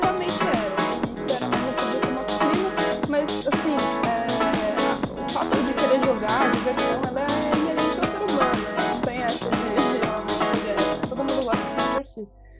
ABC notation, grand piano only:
X:1
M:4/4
L:1/16
Q:1/4=120
K:E
V:1 name="Grand piano" clef=bass
[E,F,G,d]3 [E,F,G,]3 [E,F,G,D] z2 [E,F,G,D] z2 [E,F,G,d]4 | [E,F,G,d]3 [E,F,G,d]3 [E,F,G,D] z2 [E,F,G,D] z2 [E,A,B,C]4 | [A,B,]3 [E,A,B,C]3 [E,A,B,C] z2 [E,A,B,C] z2 [E,A,B,C]4 | z3 [E,A,B,C]3 [E,A,B,C] z2 [E,A,B,C] [E,A,B,C]3 [E,A,B,C]3 |
[E,F,G,d]3 [E,F,G,d]3 [E,F,G,D] z2 [E,F,G,D] z2 [E,F,G,]4 | [E,F,G,]3 [E,F,G,d]3 [E,F,G,D] z2 [E,F,G,D] z2 [E,A,B,C]4 |]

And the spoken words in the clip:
realmente era, de início era mais um público masculino, mas assim, é, a, o fato de querer jogar, a diversão, ela é inerente ao ser humano, né? Não tem essa de, de homem ou mulher, né? Todo mundo gosta de se divertir.